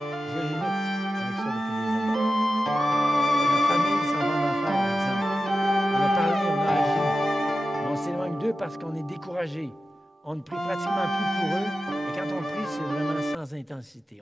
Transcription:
Already playing: D3 D4 F4 G4 A4 D5
0.12 F5
0.53 A4
0.61 G3 G4 G5
1.14 G5
1.37 A3 A4 A5
2.08 D5
2.14 C5 C6
2.66 D3 D4 D5 D6
2.75 D5
2.80 D5
2.88 A3 D5
2.95 D5
3.03 D5
3.12 D5
3.17 D4 D5
3.27 D5
3.34 D5
3.42 F4 D5
3.50 D5
3.57 D5
3.65 A4 D5
3.73 D5
3.80 D5
3.95 D5
4.01 D5
4.20 F4 F5
4.66 G3
4.71 G4 G5
5.21 A4 A5
5.43 G3 G5
5.47 G4
5.54 G4
5.62 G4
5.69 G4
5.76 G4
5.84 G4
5.90 G4
5.98 G4
6.04 G4
6.11 G4
6.19 G4 D5
6.27 G4
6.33 G4
6.41 G4
6.50 G4
6.56 G4
6.68 D3 D5
6.73 D4
6.96 A3
7.22 D4
7.48 F4
7.74 A4
10.51 F3 F4 F5
10.86 G3 G4 G5
11.87 D3 D4 D5
12.38 D4
12.42 D5
12.65 C5
12.89 D3 D4 D5
13.15 D5

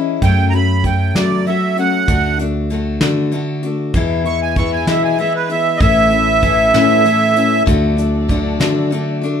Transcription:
Already playing: E3 G#3 C#4 E4
0.22 F#2 C#3 F#3 A3 C#4 G5, kick, closed hi-hat
0.50 F#4 A#5, closed hi-hat
0.55 F#3 A3 C#4 B5
0.84 F#3 A3 C#4 G5, kick, closed hi-hat
1.15 F#2 C#3 F#3 A3 F#4 D5, snare, closed hi-hat
1.46 F#3 A3 C#4 F#4 E5, closed hi-hat
1.77 F#3 A3 C#4 F#4 F#5, closed hi-hat
2.08 D2 D3 A3 D4 F#4, kick, closed hi-hat
2.38 D4 F#4, closed hi-hat
2.43 A3
2.70 D3 A3 D4 F#4, closed hi-hat
3.01 D3 A3 D4 F#4, snare, closed hi-hat
3.32 D3 A3 D4 F#4, closed hi-hat
3.63 A3 D4 F#4, closed hi-hat
3.93 E2 B2 E3 G#3 B3 G#4 E5, kick, closed hi-hat
3.97 E4
4.24 E3 G#3 B3 E4 C#6, closed hi-hat
4.42 G#5
4.56 E3 G#3 B3 E4 C#6, kick, closed hi-hat
4.73 G#5
4.87 E2 B2 E3 G#3 B3 E4 E5, snare, closed hi-hat
5.04 G#5
5.18 E3 G#3 B3 E4 E5, closed hi-hat
5.35 B4
5.49 E3 G#3 B3 E4 E5, closed hi-hat
5.76 A1 A2 A4 D#5
5.80 E3 A3 C#4 E4 E5, kick, closed hi-hat
6.10 A3 C#4 E4, closed hi-hat
6.43 E3 A3 C#4 E4, kick, closed hi-hat
6.74 A2 E3 A3 C#4 E4, snare, closed hi-hat
7.04 E3 A3 C#4 E4, closed hi-hat
7.35 A3 C#4 E4, closed hi-hat
7.66 D2 D3 F#3 A3 D4 F#4 A4 D5, kick, closed hi-hat
7.97 A3 D4 F#4, closed hi-hat
8.29 D3 A3 D4 F#4, kick, closed hi-hat
8.60 D3 A3 D4 F#4, snare, closed hi-hat
8.91 D3 A3 D4 F#4, closed hi-hat
9.21 A3 D4 F#4, closed hi-hat

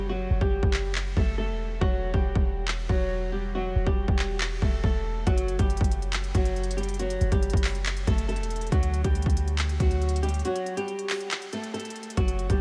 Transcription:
Already playing: F#1
0.09 F#3 F#4
0.30 F#1
0.41 F#1 G3 G4, kick
0.63 F#1, kick
0.74 clap
0.95 clap
1.17 F#1 A3 A4, kick
1.38 A3 A4
1.49 E1
1.81 E1 F#3 F#4, kick
2.13 E1 G3 G4, kick
2.35 E1, kick
2.68 clap
2.89 E1 F#3 F#4, kick
3.32 G3 G4
3.55 F#3 F#4
3.76 E1
3.87 E1 G3 G4, kick
4.08 E1, kick
4.19 clap
4.41 clap
4.62 E1 A3 A4, kick
4.84 E1 A3 A4, kick
5.27 F#1 F#3 F#4, kick, closed hi-hat
5.38 closed hi-hat
5.48 closed hi-hat
5.59 F#1 G3 G4, kick, closed hi-hat
5.70 closed hi-hat
5.77 F#1, kick, closed hi-hat
5.84 closed hi-hat
5.92 closed hi-hat
6.02 closed hi-hat
6.13 clap, closed hi-hat
6.24 closed hi-hat
6.35 F#1 F#3 F#4, kick, closed hi-hat
6.45 closed hi-hat
6.56 closed hi-hat
6.63 closed hi-hat
6.71 closed hi-hat
6.77 G3 G4, closed hi-hat
6.83 closed hi-hat
6.89 closed hi-hat
6.94 closed hi-hat
6.99 F#3 F#4, closed hi-hat
7.10 closed hi-hat
7.21 F#1, closed hi-hat
7.32 F#1 G3 G4, kick, closed hi-hat
7.43 closed hi-hat
7.50 F#1, kick, closed hi-hat
7.57 closed hi-hat
7.64 clap, open hi-hat
7.75 closed hi-hat
7.86 clap, closed hi-hat
7.97 closed hi-hat
8.07 F#1 A3 A4, kick, closed hi-hat
8.18 closed hi-hat
8.28 A3 A4, closed hi-hat
8.36 E1, closed hi-hat
8.43 closed hi-hat
8.50 closed hi-hat
8.56 closed hi-hat
8.61 closed hi-hat
8.67 closed hi-hat
8.72 D2 F#3 F#4, kick, closed hi-hat
8.83 closed hi-hat
8.94 closed hi-hat
9.04 D2 G3 G4, kick, closed hi-hat
9.15 closed hi-hat
9.22 D2, kick, closed hi-hat
9.30 closed hi-hat
9.37 closed hi-hat
9.48 closed hi-hat
9.58 clap, closed hi-hat
9.69 closed hi-hat
9.80 D2 F#3 F#4, kick, closed hi-hat
9.91 closed hi-hat
10.02 closed hi-hat
10.09 closed hi-hat
10.16 closed hi-hat
10.23 G3 G4, closed hi-hat
10.29 closed hi-hat
10.34 closed hi-hat
10.39 closed hi-hat
10.45 F#3 F#4, closed hi-hat
10.56 closed hi-hat
10.66 closed hi-hat
10.77 G3 G4, closed hi-hat
10.88 closed hi-hat
10.99 closed hi-hat
11.10 clap, open hi-hat
11.20 closed hi-hat
11.31 clap, closed hi-hat
11.42 closed hi-hat
11.53 A3 A4, closed hi-hat
11.64 closed hi-hat
11.74 A3 A4, closed hi-hat
11.80 closed hi-hat
11.85 closed hi-hat
11.90 closed hi-hat
11.96 closed hi-hat
12.03 closed hi-hat
12.10 closed hi-hat
12.17 F#1 F#3 F#4, kick, closed hi-hat
12.28 closed hi-hat
12.39 closed hi-hat
12.50 F#1 G3 G4, kick, closed hi-hat

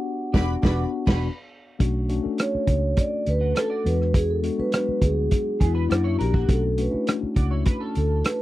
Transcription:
Already playing: B3 D4 F#4 G4 F#5
0.33 E1 B3 D4 F#4 B4 D5 B5, kick, snare
0.62 E1 B3 D4 F#4 B4 D5 B5, kick, snare
1.07 E1 B3 D4 F#4 B4 B5, kick, snare, crash
1.79 B1 A3 C#4 D4 F#4, kick, closed hi-hat
2.09 A3 C#4 D4 F#4, closed hi-hat
2.22 A3 C#4 D4 A4, muted fingered electric bass stroke
2.38 C#5, cross-stick, closed hi-hat
2.55 muted fingered electric bass stroke
2.67 C#2, kick, closed hi-hat
2.97 D5, kick, closed hi-hat
3.26 D2 B4, closed hi-hat
3.41 A3 F#4
3.55 C#4 A4, cross-stick, closed hi-hat
3.70 F#4 D5
3.84 E2 G#3 B3 D4 F#4 B4, closed hi-hat
4.02 cross-stick
4.14 G#4, kick, closed hi-hat
4.30 A4
4.43 G#3 B3 D4 F#4, closed hi-hat
4.57 F#3 B3 D4 F#4 B4, muted fingered electric bass stroke
4.64 G#3
4.72 cross-stick, closed hi-hat
4.89 muted fingered electric bass stroke
5.02 D2 G#4, kick, closed hi-hat
5.31 kick, closed hi-hat
5.60 E2 B3 E4 G#4, kick, closed hi-hat
5.75 D4 B4
5.89 F#2 A#3 C#4 D4 E4 F#4 D5, cross-stick, closed hi-hat
6.04 E4 C#5
6.13 F#4
6.19 A#1 D4 G4 A#4, closed hi-hat
6.33 A#3 F#4, kick
6.47 B1 A3 C#4 D4 F#4 A4, kick, closed hi-hat
6.77 A3 C#4 D4 F#4 B4, closed hi-hat
6.91 A3 C#4 D4 E4, muted fingered electric bass stroke
7.07 cross-stick, closed hi-hat
7.23 muted fingered electric bass stroke
7.36 C#2 F#4 D5, kick, closed hi-hat
7.51 E4 C#5
7.66 D4 B4, kick, closed hi-hat
7.80 C#4 A4
7.95 D2 A4, closed hi-hat
8.24 B4, cross-stick, closed hi-hat

